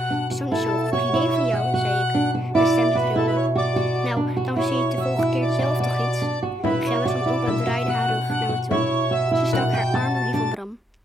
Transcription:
Already playing: bass clarinet B2, accordion F#5
0.10 nylon-string guitar D4
0.31 nylon-string guitar F#4
0.52 bass clarinet B2, nylon-string guitar E4, accordion A4
0.92 nylon-string guitar F#4, accordion C#5
1.13 nylon-string guitar E4
1.33 accordion E5
1.53 nylon-string guitar F#4, accordion F#5
1.74 nylon-string guitar F#4, accordion F#5
2.15 nylon-string guitar D4
2.35 nylon-string guitar F#4
2.55 bass clarinet B2, nylon-string guitar E4, accordion D5
2.95 nylon-string guitar F#4, accordion B4
3.15 nylon-string guitar E4, accordion A4
3.27 accordion B4
3.37 accordion C#5
3.55 nylon-string guitar F#4, accordion D5
3.76 nylon-string guitar F#4
4.16 nylon-string guitar D4
4.37 nylon-string guitar F#4
4.56 bass clarinet B2, nylon-string guitar E4, accordion C#5
4.98 nylon-string guitar F#4, accordion E5
5.18 nylon-string guitar E4
5.42 accordion D5
5.59 nylon-string guitar F#4
5.80 nylon-string guitar F#4, accordion D5
6.22 nylon-string guitar D4
6.43 nylon-string guitar F#4
6.64 bass clarinet B2, nylon-string guitar E4, accordion B4, frame drum
6.86 accordion C#5
7.05 nylon-string guitar F#4, accordion D5, frame drum
7.26 nylon-string guitar E4
7.47 accordion E5, frame drum
7.67 nylon-string guitar F#4
7.88 nylon-string guitar F#4, accordion F#5
8.09 frame drum
8.30 nylon-string guitar D4, accordion F#5
8.49 nylon-string guitar F#4
8.71 bass clarinet B2, nylon-string guitar E4, accordion C#5, frame drum
9.11 nylon-string guitar F#4, accordion E5, frame drum
9.31 nylon-string guitar E4, accordion E5
9.53 accordion F#5, frame drum
9.73 nylon-string guitar F#4, accordion G5
9.94 nylon-string guitar F#4, accordion A5
10.14 accordion A5
10.33 nylon-string guitar D4, accordion A5

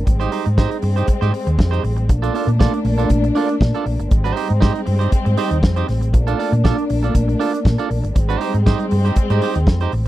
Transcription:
0.07 fingered electric bass G#1, string section G3 G#3 C4, muted clean electric guitar stroke, kick, closed hi-hat
0.20 clean electric guitar D#4 G4 C5, closed hi-hat
0.32 clean electric guitar D#4 G4 C5, open hi-hat
0.46 fingered electric bass G#2, muted clean electric guitar stroke, closed hi-hat
0.58 clean electric guitar D#4 G4 C5, kick, snare
0.71 muted clean electric guitar stroke, closed hi-hat
0.82 fingered electric bass G2, muted clean electric guitar stroke, open hi-hat
0.96 clean electric guitar D#4 G4 C5, closed hi-hat
1.07 muted clean electric guitar stroke, muted fingered electric bass stroke, kick, closed hi-hat
1.21 fingered electric bass G#2, clean electric guitar D#4 G4 C5, closed hi-hat
1.33 muted clean electric guitar stroke, open hi-hat
1.47 fingered electric bass D#2, muted clean electric guitar stroke, closed hi-hat
1.59 fingered electric bass F2, muted clean electric guitar stroke, kick, snare
1.71 clean electric guitar D#4 G4 C5, closed hi-hat
1.83 fingered electric bass A1, muted clean electric guitar stroke, open hi-hat
1.97 muted clean electric guitar stroke, closed hi-hat
2.09 fingered electric bass A#1, string section A3 A#3 D4, muted clean electric guitar stroke, kick, closed hi-hat
2.22 clean electric guitar D4 F4 A4, closed hi-hat
2.34 clean electric guitar D4 F4 A4, open hi-hat
2.47 fingered electric bass A#2, muted clean electric guitar stroke, closed hi-hat
2.59 clean electric guitar D4 F4 A4, kick, snare
2.74 muted clean electric guitar stroke, closed hi-hat
2.85 fingered electric bass A#1, muted clean electric guitar stroke, open hi-hat
2.98 clean electric guitar D4 F4 A4, closed hi-hat
3.10 fingered electric bass A#1, kick, closed hi-hat
3.24 muted clean electric guitar stroke, closed hi-hat
3.35 clean electric guitar D4 F4 A4, open hi-hat
3.49 muted clean electric guitar stroke, closed hi-hat
3.61 fingered electric bass A#2, muted clean electric guitar stroke, kick, snare
3.75 clean electric guitar D4 F4 A4, closed hi-hat
3.86 fingered electric bass A#1, muted clean electric guitar stroke, open hi-hat
3.99 fingered electric bass G1, muted clean electric guitar stroke, closed hi-hat
4.11 fingered electric bass G#1, string section G3 G#3 C4, muted clean electric guitar stroke, kick, closed hi-hat
4.24 clean electric guitar D#4 G4 C5, closed hi-hat
4.36 clean electric guitar D#4 G4 C5, open hi-hat
4.49 fingered electric bass G#2, muted clean electric guitar stroke, closed hi-hat
4.60 clean electric guitar D#4 G4 C5, kick, snare
4.74 muted clean electric guitar stroke, closed hi-hat
4.86 fingered electric bass G2, muted clean electric guitar stroke, open hi-hat
4.99 clean electric guitar D#4 G4 C5, closed hi-hat
5.12 muted clean electric guitar stroke, muted fingered electric bass stroke, kick, closed hi-hat
5.25 fingered electric bass G#2, muted clean electric guitar stroke, closed hi-hat
5.37 clean electric guitar D#4 G4 C5, open hi-hat
5.51 fingered electric bass D#2, muted clean electric guitar stroke, closed hi-hat
5.63 fingered electric bass F2, muted clean electric guitar stroke, kick, snare
5.76 clean electric guitar D#4 G4 C5, closed hi-hat
5.89 fingered electric bass A1, snare, open hi-hat
6.01 muted clean electric guitar stroke, closed hi-hat
6.13 fingered electric bass A#1, string section A3 A#3 D4, muted clean electric guitar stroke, kick, closed hi-hat
6.27 clean electric guitar D4 F4 A4, closed hi-hat
6.39 clean electric guitar D4 F4 A4, open hi-hat
6.52 fingered electric bass A#2, muted clean electric guitar stroke, closed hi-hat
6.64 clean electric guitar D4 F4 A4, kick, snare
6.77 muted clean electric guitar stroke, closed hi-hat
6.90 fingered electric bass A#1, muted clean electric guitar stroke, open hi-hat
7.03 clean electric guitar D4 F4 A4, closed hi-hat
7.15 fingered electric bass A#1, muted clean electric guitar stroke, kick, closed hi-hat
7.28 muted clean electric guitar stroke, closed hi-hat
7.40 clean electric guitar D4 F4 A4, open hi-hat
7.53 muted clean electric guitar stroke, closed hi-hat
7.65 fingered electric bass A#2, muted clean electric guitar stroke, kick, snare
7.78 clean electric guitar D4 F4 A4, closed hi-hat
7.91 fingered electric bass A#1, open hi-hat
8.03 fingered electric bass G1, muted clean electric guitar stroke, closed hi-hat
8.16 fingered electric bass G#1, string section G3 G#3 C4, muted clean electric guitar stroke, kick, closed hi-hat
8.29 clean electric guitar D#4 G4 C5, closed hi-hat
8.40 clean electric guitar D#4 G4 C5, open hi-hat
8.54 fingered electric bass G#2, muted clean electric guitar stroke, closed hi-hat
8.66 clean electric guitar D#4 G4 C5, kick, snare
8.80 muted clean electric guitar stroke, closed hi-hat
8.91 fingered electric bass G2, muted clean electric guitar stroke, open hi-hat
9.05 clean electric guitar D#4 G4 C5, closed hi-hat
9.16 muted fingered electric bass stroke, muted clean electric guitar stroke, kick, closed hi-hat
9.30 fingered electric bass G#2, clean electric guitar D#4 G4 C5, closed hi-hat
9.42 clean electric guitar D#4 G4 C5, open hi-hat
9.55 fingered electric bass D#2, muted clean electric guitar stroke, closed hi-hat
9.67 fingered electric bass F2, muted clean electric guitar stroke, kick, snare
9.80 clean electric guitar D#4 G4 C5, closed hi-hat
9.92 fingered electric bass A1, muted clean electric guitar stroke, open hi-hat

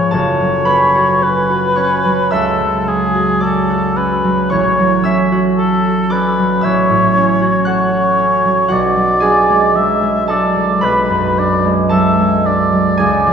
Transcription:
Already playing: harp G#2 F3 C#4 F4 G#4 A4 B4 G#5 B5, oboe C#5
0.11 harp F#1 A4 A5, oboe C#5
0.41 harp F#3
0.65 harp C#4 B4 B5
0.95 harp F#4
1.22 harp C#4, oboe B4
1.50 harp F#4
1.76 harp C#4 C#5 C#6
2.05 harp F#3
2.31 harp C#2 E5 E6, oboe A4
2.60 harp F#3
2.88 harp C#4, oboe G#4
3.15 harp F#4
3.40 harp C#4 D5 D6, oboe A4
3.70 harp F#4
3.96 harp C#4, oboe B4
4.24 harp F#3
4.50 harp A1 C#5 C#6, oboe C#5
4.79 harp F#3
5.03 harp C#4 E5 E6
5.32 harp F#4
5.57 oboe A4, harp A4
5.86 harp F#4
6.10 harp C#4 D5 D6, oboe B4
6.39 harp F#3
6.61 harp A1 E5 E6, oboe C#5
6.90 harp A2
7.16 harp C#4
7.41 harp F#4
7.65 harp A4 F#5 F#6, oboe C#5
7.92 harp F#4
8.19 harp C#4
8.45 harp F#3
8.68 harp B1 F#4 F#5, oboe D5
8.96 harp F#3
9.20 harp D4 G#4 G#5
9.49 harp G#3
9.76 harp F#3, oboe E5
10.03 harp G#3
10.28 harp D4 A4 A5, oboe D5
10.56 harp F#3
10.81 harp B1 B4 B5, oboe B4
11.10 harp F#2
11.37 harp D4, oboe D5
11.65 harp G#3
11.89 harp F#3 A4 A5, oboe E5
12.19 harp G#3
12.46 harp D4, oboe D5
12.72 harp F#3
12.97 harp C#2 G#4 G#5
13.27 harp F3

